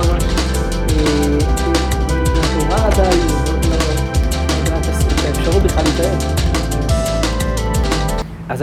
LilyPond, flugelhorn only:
\new Staff \with { instrumentName = "Flugelhorn" } { \time 4/4 \key d \dorian \tempo 4 = 175 r1 | g'2 b'4 a'4 | g'2. r4 | r1 |
r1 | e''4 c''4 a'8. g'8. a'8 | }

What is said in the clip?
ממש, אה, כן, לא ניתנה תורה עדיין, ועוד לא, עוד היה את האפשרות בכלל להתאהב. כן. אז